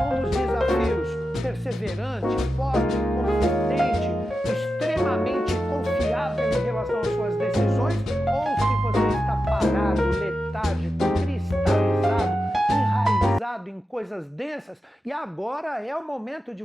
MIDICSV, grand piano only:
0, 0, Header, 1, 2, 480
1, 0, Start_track
1, 0, Key_signature, -4, "minor"
1, 0, Tempo, 515464
1, 778, Time_signature, 4, 2, 24, 8
1, 12464, End_track
2, 0, Start_track
2, 0, Title_t, "Grand piano"
2, 0, Program_c, 0, 0
2, 0, Note_on_c, 0, 77, 81
2, 99, Note_on_c, 0, 72, 78
2, 143, Note_off_c, 0, 77, 0
2, 195, Note_off_c, 0, 72, 0
2, 219, Note_on_c, 0, 68, 69
2, 293, Note_off_c, 0, 68, 0
2, 329, Note_on_c, 0, 67, 74
2, 449, Note_on_c, 0, 70, 68
2, 475, Note_off_c, 0, 67, 0
2, 565, Note_on_c, 0, 72, 105
2, 617, Note_off_c, 0, 70, 0
2, 635, Note_on_c, 0, 58, 73
2, 637, Note_on_c, 0, 61, 76
2, 643, Note_on_c, 0, 65, 67
2, 647, Note_on_c, 0, 66, 90
2, 669, Note_off_c, 0, 72, 0
2, 688, Note_on_c, 0, 69, 78
2, 766, Note_off_c, 0, 58, 0
2, 767, Note_off_c, 0, 61, 0
2, 768, Note_off_c, 0, 69, 0
2, 770, Note_off_c, 0, 65, 0
2, 772, Note_off_c, 0, 66, 0
2, 819, Note_on_c, 0, 70, 74
2, 1247, Note_off_c, 0, 70, 0
2, 2072, Note_on_c, 0, 58, 65
2, 2074, Note_on_c, 0, 60, 54
2, 2082, Note_on_c, 0, 63, 52
2, 2087, Note_on_c, 0, 66, 74
2, 2206, Note_off_c, 0, 58, 0
2, 2207, Note_off_c, 0, 60, 0
2, 2211, Note_off_c, 0, 63, 0
2, 2213, Note_off_c, 0, 66, 0
2, 2549, Note_on_c, 0, 56, 80
2, 2551, Note_on_c, 0, 58, 78
2, 2557, Note_on_c, 0, 63, 69
2, 2567, Note_on_c, 0, 65, 81
2, 3015, Note_on_c, 0, 67, 65
2, 3032, Note_off_c, 0, 67, 0
2, 3055, Note_on_c, 0, 68, 93
2, 3150, Note_off_c, 0, 56, 0
2, 3151, Note_off_c, 0, 58, 0
2, 3154, Note_off_c, 0, 63, 0
2, 3159, Note_off_c, 0, 65, 0
2, 3181, Note_on_c, 0, 56, 71
2, 3183, Note_on_c, 0, 58, 57
2, 3187, Note_on_c, 0, 63, 57
2, 3188, Note_off_c, 0, 68, 0
2, 3192, Note_on_c, 0, 65, 82
2, 3214, Note_on_c, 0, 73, 76
2, 3519, Note_off_c, 0, 73, 0
2, 3532, Note_on_c, 0, 77, 118
2, 3667, Note_off_c, 0, 77, 0
2, 3692, Note_on_c, 0, 75, 70
2, 3927, Note_off_c, 0, 56, 0
2, 3928, Note_off_c, 0, 58, 0
2, 3929, Note_off_c, 0, 63, 0
2, 3932, Note_off_c, 0, 65, 0
2, 3998, Note_off_c, 0, 75, 0
2, 4009, Note_on_c, 0, 73, 83
2, 4146, Note_off_c, 0, 73, 0
2, 4179, Note_on_c, 0, 72, 79
2, 4482, Note_off_c, 0, 72, 0
2, 4482, Note_on_c, 0, 75, 92
2, 4622, Note_off_c, 0, 75, 0
2, 4624, Note_on_c, 0, 66, 66
2, 4634, Note_on_c, 0, 57, 57
2, 4638, Note_on_c, 0, 63, 54
2, 4643, Note_on_c, 0, 65, 64
2, 4650, Note_on_c, 0, 73, 75
2, 4954, Note_off_c, 0, 66, 0
2, 4958, Note_off_c, 0, 73, 0
2, 4968, Note_on_c, 0, 66, 73
2, 5105, Note_off_c, 0, 66, 0
2, 5130, Note_on_c, 0, 69, 74
2, 5438, Note_off_c, 0, 69, 0
2, 5460, Note_on_c, 0, 73, 95
2, 5591, Note_off_c, 0, 73, 0
2, 5621, Note_on_c, 0, 75, 78
2, 5924, Note_off_c, 0, 75, 0
2, 5939, Note_on_c, 0, 73, 98
2, 5979, Note_off_c, 0, 57, 0
2, 5982, Note_off_c, 0, 63, 0
2, 5984, Note_off_c, 0, 65, 0
2, 6071, Note_off_c, 0, 73, 0
2, 6098, Note_on_c, 0, 71, 72
2, 6402, Note_off_c, 0, 71, 0
2, 6417, Note_on_c, 0, 70, 75
2, 6551, Note_off_c, 0, 70, 0
2, 6571, Note_on_c, 0, 68, 72
2, 6879, Note_off_c, 0, 68, 0
2, 6891, Note_on_c, 0, 73, 84
2, 6976, Note_off_c, 0, 73, 0
2, 7029, Note_on_c, 0, 56, 63
2, 7035, Note_on_c, 0, 60, 61
2, 7042, Note_on_c, 0, 61, 56
2, 7048, Note_on_c, 0, 65, 69
2, 7324, Note_off_c, 0, 56, 0
2, 7327, Note_off_c, 0, 60, 0
2, 7331, Note_off_c, 0, 61, 0
2, 7334, Note_off_c, 0, 65, 0
2, 7542, Note_on_c, 0, 73, 75
2, 7679, Note_off_c, 0, 73, 0
2, 7702, Note_on_c, 0, 77, 85
2, 7838, Note_off_c, 0, 77, 0
2, 7876, Note_on_c, 0, 80, 85
2, 8006, Note_off_c, 0, 80, 0
2, 8022, Note_on_c, 0, 84, 106
2, 8322, Note_on_c, 0, 56, 86
2, 8325, Note_off_c, 0, 84, 0
2, 8329, Note_on_c, 0, 58, 77
2, 8334, Note_on_c, 0, 63, 74
2, 8344, Note_on_c, 0, 66, 97
2, 8345, Note_on_c, 0, 82, 91
2, 8452, Note_off_c, 0, 56, 0
2, 8456, Note_off_c, 0, 58, 0
2, 8458, Note_off_c, 0, 63, 0
2, 8463, Note_off_c, 0, 66, 0
2, 8475, Note_off_c, 0, 82, 0
2, 8511, Note_on_c, 0, 80, 83
2, 8809, Note_off_c, 0, 80, 0
2, 8819, Note_on_c, 0, 76, 89
2, 8950, Note_on_c, 0, 56, 70
2, 8951, Note_off_c, 0, 76, 0
2, 8953, Note_on_c, 0, 58, 64
2, 8962, Note_on_c, 0, 63, 70
2, 8965, Note_on_c, 0, 64, 78
2, 8974, Note_on_c, 0, 72, 77
2, 9245, Note_off_c, 0, 56, 0
2, 9246, Note_off_c, 0, 58, 0
2, 9251, Note_off_c, 0, 63, 0
2, 9252, Note_off_c, 0, 64, 0
2, 9280, Note_off_c, 0, 72, 0
2, 9297, Note_on_c, 0, 70, 92
2, 9733, Note_off_c, 0, 70, 0
2, 10244, Note_on_c, 0, 56, 79
2, 10244, Note_on_c, 0, 60, 67
2, 10252, Note_on_c, 0, 63, 69
2, 10256, Note_on_c, 0, 67, 82
2, 10373, Note_off_c, 0, 56, 0
2, 10373, Note_off_c, 0, 60, 0
2, 10377, Note_off_c, 0, 63, 0
2, 10379, Note_off_c, 0, 67, 0
2, 10729, Note_on_c, 0, 73, 81
2, 10866, Note_off_c, 0, 73, 0
2, 10866, Note_on_c, 0, 68, 85
2, 10875, Note_on_c, 0, 60, 73
2, 10880, Note_on_c, 0, 63, 69
2, 10884, Note_on_c, 0, 67, 86
2, 10896, Note_on_c, 0, 75, 86
2, 11201, Note_off_c, 0, 75, 0
2, 11208, Note_on_c, 0, 77, 96
2, 11344, Note_off_c, 0, 68, 0
2, 11345, Note_off_c, 0, 77, 0
2, 11348, Note_off_c, 0, 60, 0
2, 11351, Note_off_c, 0, 63, 0
2, 11353, Note_off_c, 0, 67, 0
2, 11372, Note_on_c, 0, 78, 75
2, 11679, Note_off_c, 0, 78, 0
2, 11684, Note_on_c, 0, 80, 107
2, 11823, Note_off_c, 0, 80, 0
2, 11840, Note_on_c, 0, 81, 93
2, 12152, Note_off_c, 0, 81, 0
2, 12165, Note_on_c, 0, 83, 117
2, 12302, Note_on_c, 0, 58, 76
2, 12304, Note_off_c, 0, 83, 0
2, 12309, Note_on_c, 0, 65, 72
2, 12311, Note_on_c, 0, 61, 67
2, 12319, Note_on_c, 0, 67, 81
2, 12330, Note_on_c, 0, 82, 82
2, 12464, Note_off_c, 0, 58, 0
2, 12464, Note_off_c, 0, 61, 0
2, 12464, Note_off_c, 0, 65, 0
2, 12464, Note_off_c, 0, 67, 0
2, 12464, Note_off_c, 0, 82, 0
2, 12464, End_track
0, 0, End_of_file